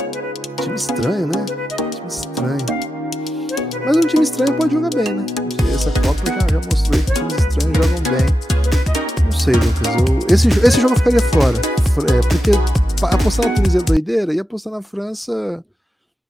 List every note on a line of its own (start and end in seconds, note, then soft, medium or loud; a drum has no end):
0.00 1.77 C#3 medium
0.00 0.12 B3 medium
0.00 0.12 C#4 medium
0.00 2.36 C#4 medium
0.00 1.75 D#4 medium
0.00 0.12 F4 medium
0.00 1.77 F4 medium
0.00 0.12 G#4 medium
0.00 1.77 G#4 medium
0.00 1.78 G#4 medium
0.00 1.77 B4 medium
0.00 2.51 D#5 medium
0.13 0.19 B4 medium
0.13 closed hi-hat medium
0.21 0.31 B4 medium
0.36 closed hi-hat medium
0.44 closed hi-hat loud
0.58 0.66 B3 medium
0.58 0.66 C#4 medium
0.58 0.66 F4 medium
0.58 0.66 A#4 loud
0.58 0.63 B4 medium
0.58 closed hi-hat medium
0.66 0.75 B4 medium
0.80 4.40 F5 medium
0.80 closed hi-hat soft
0.89 1.02 B3 medium
0.89 1.02 C#4 medium
0.89 1.02 F4 medium
0.89 1.02 G#4 medium
0.89 0.98 B4 medium
0.89 closed hi-hat loud
1.03 1.08 B4 medium
1.03 closed hi-hat medium
1.33 1.42 B3 medium
1.33 1.42 C#4 medium
1.33 1.42 F4 medium
1.33 1.42 G#4 medium
1.33 closed hi-hat loud
1.47 1.53 B4 medium
1.47 closed hi-hat medium
1.56 1.65 B4 medium
1.70 1.75 D#5 medium
1.70 closed hi-hat medium
1.78 3.56 D#3 medium
1.78 1.91 A#3 loud
1.78 5.55 C#4 medium
1.78 1.91 C#4 medium
1.78 4.36 D#4 medium
1.78 1.91 D#4 medium
1.78 3.56 F4 medium
1.78 3.56 G4 medium
1.78 1.91 G4 loud
1.78 3.56 A#4 medium
1.78 1.87 D#5 medium
1.78 closed hi-hat loud
1.92 closed hi-hat medium
2.23 closed hi-hat loud
2.37 2.45 A#3 loud
2.37 2.45 C#4 medium
2.37 2.45 D#4 medium
2.37 2.45 G4 loud
2.37 closed hi-hat medium
2.41 4.21 A#4 medium
2.59 closed hi-hat soft
2.68 2.81 A#3 medium
2.68 2.81 C#4 medium
2.68 2.81 D#4 medium
2.68 2.81 G4 loud
2.68 2.82 F5 medium
2.68 closed hi-hat loud
2.82 closed hi-hat medium
3.12 closed hi-hat loud
3.27 closed hi-hat medium
3.49 3.63 C#5 medium
3.49 closed hi-hat medium
3.57 5.57 B2 medium
3.57 3.70 B3 medium
3.57 5.59 B3 medium
3.57 5.57 D#4 medium
3.57 3.70 D#4 medium
3.57 5.57 F#4 medium
3.57 3.70 F#4 medium
3.57 3.70 G#4 medium
3.57 5.57 G#4 medium
3.57 closed hi-hat loud
3.71 5.59 F#4 medium
3.71 3.77 B4 medium
3.71 closed hi-hat medium
3.80 3.89 B4 medium
3.94 3.99 B4 medium
3.94 closed hi-hat medium
4.02 4.11 B4 medium
4.02 closed hi-hat loud
4.16 4.24 B3 medium
4.16 4.24 D#4 medium
4.16 4.24 F#4 medium
4.16 4.24 B4 loud
4.16 closed hi-hat medium
4.39 4.44 B4 medium
4.39 closed hi-hat soft
4.44 4.60 B3 medium
4.44 4.60 D#4 medium
4.44 4.60 F#4 medium
4.44 4.60 G#4 medium
4.44 4.56 B4 medium
4.44 5.59 C#5 medium
4.44 closed hi-hat loud
4.48 5.59 D#5 medium
4.61 closed hi-hat medium
4.92 5.01 B4 medium
4.92 closed hi-hat loud
5.06 5.35 B3 medium
5.06 5.35 D#4 medium
5.06 5.35 F#4 medium
5.06 5.35 G#4 medium
5.06 5.11 B4 medium
5.06 closed hi-hat medium
5.06 claves medium
5.28 closed hi-hat medium
5.36 5.49 B3 medium
5.36 5.49 D#4 medium
5.36 5.49 F#4 medium
5.36 5.49 G#4 loud
5.36 closed hi-hat loud
5.51 closed hi-hat medium
5.59 5.90 G#1 loud
5.59 5.90 B3 loud
5.59 8.92 B3 medium
5.59 5.90 D#4 medium
5.59 8.92 D#4 medium
5.59 5.90 F#4 medium
5.59 7.14 F#4 medium
5.59 5.90 G#4 loud
5.59 7.14 A#4 medium
5.59 kick loud
5.59 crash loud
5.59 shaker soft
5.73 shaker soft
5.81 closed hi-hat loud
5.81 shaker medium
5.95 6.23 G#1 medium
5.95 6.03 B3 loud
5.95 6.03 D#4 medium
5.95 6.03 F#4 medium
5.95 6.03 G#4 loud
5.95 closed hi-hat medium
5.95 shaker soft
6.04 kick loud
6.04 snare loud
6.04 shaker soft
6.18 closed hi-hat soft
6.18 shaker soft
6.26 6.39 B3 medium
6.26 6.39 D#4 medium
6.26 6.39 F#4 medium
6.26 6.39 G#4 loud
6.26 6.41 F#5 medium
6.26 finger snap medium
6.26 closed hi-hat loud
6.26 shaker medium
6.40 6.46 G#1 medium
6.40 closed hi-hat medium
6.40 shaker soft
6.49 finger snap medium
6.49 kick loud
6.49 shaker soft
6.63 shaker soft
6.71 7.02 G#1 medium
6.71 finger snap medium
6.71 closed hi-hat loud
6.71 shaker medium
6.85 closed hi-hat medium
6.85 shaker soft
6.93 kick loud
6.93 snare loud
6.93 shaker soft
7.07 7.13 G#1 medium
7.07 7.21 C#5 medium
7.07 closed hi-hat medium
7.07 shaker soft
7.16 7.29 B3 medium
7.16 7.29 C#4 medium
7.16 7.29 F4 medium
7.16 10.70 F4 medium
7.16 8.93 G#4 medium
7.16 7.29 G#4 medium
7.16 closed hi-hat loud
7.16 shaker medium
7.30 7.35 B4 medium
7.30 closed hi-hat medium
7.30 shaker soft
7.38 7.69 C#2 loud
7.38 7.47 B4 medium
7.38 kick loud
7.38 shaker soft
7.52 shaker soft
7.60 closed hi-hat loud
7.60 shaker medium
7.74 8.02 C#2 medium
7.74 7.82 B3 medium
7.74 7.82 C#4 medium
7.74 7.82 F4 medium
7.74 7.82 A#4 loud
7.74 7.80 B4 medium
7.74 closed hi-hat medium
7.74 shaker soft
7.83 7.92 B4 medium
7.83 kick loud
7.83 snare loud
7.83 shaker soft
7.97 closed hi-hat soft
7.97 shaker soft
8.05 8.18 B3 medium
8.05 8.18 C#4 medium
8.05 8.18 F4 medium
8.05 8.18 G#4 medium
8.05 8.14 B4 medium
8.05 closed hi-hat loud
8.05 shaker medium
8.19 8.25 C#2 medium
8.19 8.25 B4 medium
8.19 closed hi-hat medium
8.19 shaker soft
8.28 kick loud
8.28 shaker soft
8.42 shaker soft
8.50 8.81 C#2 medium
8.50 8.58 B3 medium
8.50 8.58 C#4 medium
8.50 8.58 F4 medium
8.50 8.58 G#4 medium
8.50 closed hi-hat loud
8.50 shaker medium
8.64 8.69 B4 medium
8.64 closed hi-hat medium
8.64 shaker soft
8.72 8.81 B4 medium
8.72 kick loud
8.72 snare loud
8.72 closed hi-hat medium
8.72 shaker soft
8.86 8.93 C#2 medium
8.86 8.92 D#5 medium
8.86 finger snap medium
8.86 closed hi-hat medium
8.86 shaker soft
8.95 10.72 A#3 medium
8.95 10.72 C#4 medium
8.95 9.08 C#4 loud
8.95 9.08 D#4 medium
8.95 10.72 G4 medium
8.95 9.08 G4 medium
8.95 9.08 A#4 loud
8.95 9.04 D#5 medium
8.95 closed hi-hat loud
8.95 shaker medium
9.09 closed hi-hat medium
9.09 shaker soft
9.17 9.48 D#2 loud
9.17 kick loud
9.17 shaker soft
9.31 shaker soft
9.40 closed hi-hat loud
9.40 shaker medium
9.54 9.81 D#2 medium
9.54 9.61 C#4 loud
9.54 9.61 D#4 medium
9.54 9.61 G4 medium
9.54 9.61 A#4 loud
9.54 closed hi-hat medium
9.54 shaker soft
9.62 kick loud
9.62 snare loud
9.62 shaker soft
9.76 closed hi-hat soft
9.76 shaker soft
9.84 9.97 C#4 loud
9.84 9.97 D#4 medium
9.84 9.97 G4 medium
9.84 9.97 A#4 loud
9.84 9.99 F5 medium
9.84 finger snap medium
9.84 closed hi-hat loud
9.84 shaker medium
9.98 10.04 D#2 medium
9.98 closed hi-hat medium
9.98 shaker soft
10.07 finger snap medium
10.07 kick loud
10.07 shaker soft
10.21 shaker soft
10.29 10.60 D#2 medium
10.29 finger snap medium
10.29 closed hi-hat loud
10.29 shaker medium
10.43 closed hi-hat medium
10.43 shaker soft
10.51 kick loud
10.51 snare loud
10.51 shaker soft
10.65 10.72 D#2 medium
10.65 10.80 C#5 medium
10.65 closed hi-hat medium
10.65 shaker soft
10.74 12.73 C#4 medium
10.74 10.87 D#4 medium
10.74 13.97 D#4 medium
10.74 10.87 F#4 medium
10.74 13.97 F#4 medium
10.74 10.87 G#4 medium
10.74 12.73 G#4 medium
10.74 10.87 B4 medium
10.74 closed hi-hat loud
10.74 shaker medium
10.88 10.93 B4 medium
10.88 closed hi-hat medium
10.88 shaker soft
10.96 11.27 B1 loud
10.96 11.05 B4 medium
10.96 kick loud
10.96 shaker soft
11.10 11.16 B4 medium
11.10 shaker soft
11.19 11.28 B4 medium
11.19 closed hi-hat loud
11.19 shaker medium
11.33 11.60 B1 medium
11.33 11.40 D#4 medium
11.33 11.40 F#4 medium
11.33 11.40 G#4 medium
11.33 11.40 C#5 loud
11.33 closed hi-hat medium
11.33 shaker soft
11.41 kick loud
11.41 snare loud
11.41 shaker soft
11.55 11.60 B4 medium
11.55 closed hi-hat soft
11.55 shaker soft
11.63 11.76 D#4 medium
11.63 11.76 F#4 medium
11.63 11.76 G#4 medium
11.63 11.72 B4 medium
11.63 11.76 B4 loud
11.63 closed hi-hat loud
11.63 shaker medium
11.77 11.84 B1 medium
11.77 closed hi-hat medium
11.77 shaker soft
11.86 kick loud
11.86 shaker soft
12.00 shaker soft
12.08 12.39 B1 loud
12.08 12.16 D#4 medium
12.08 12.16 F#4 medium
12.08 12.16 G#4 medium
12.08 12.17 B4 medium
12.08 12.16 B4 medium
12.08 closed hi-hat loud
12.08 shaker medium
12.22 12.28 B4 medium
12.22 closed hi-hat medium
12.22 shaker soft
12.31 kick loud
12.31 snare loud
12.31 closed hi-hat medium
12.31 shaker soft
12.44 12.72 B1 medium
12.44 finger snap medium
12.44 closed hi-hat medium
12.44 shaker soft
12.53 12.66 D#4 loud
12.53 12.66 F#4 medium
12.53 12.66 G#4 medium
12.53 12.66 B4 loud
12.53 closed hi-hat loud
12.53 shaker medium
12.67 closed hi-hat medium
12.67 shaker soft
12.75 13.06 G#1 loud
12.75 13.97 B3 medium
12.75 13.97 A#4 medium
12.75 kick loud
12.75 shaker soft
12.89 shaker soft
12.98 closed hi-hat loud
12.98 shaker medium
13.12 13.39 G#1 medium
13.12 13.19 B3 loud
13.12 13.19 D#4 medium
13.12 13.19 F#4 medium
13.12 13.19 G#4 loud
13.12 closed hi-hat medium
13.12 shaker soft
13.20 kick loud
13.20 snare loud
13.20 shaker soft
13.34 closed hi-hat soft
13.34 shaker soft
13.42 13.55 B3 medium
13.42 13.55 D#4 medium
13.42 13.55 F#4 medium
13.42 13.55 G#4 loud
13.42 13.57 F#5 medium
13.42 finger snap medium
13.42 closed hi-hat loud
13.42 shaker medium
13.56 13.63 G#1 medium
13.56 closed hi-hat medium
13.56 shaker soft
13.65 finger snap medium
13.65 kick loud
13.65 shaker soft
13.79 shaker soft
13.87 13.97 G#1 medium
13.87 finger snap soft
13.87 closed hi-hat loud
13.87 shaker medium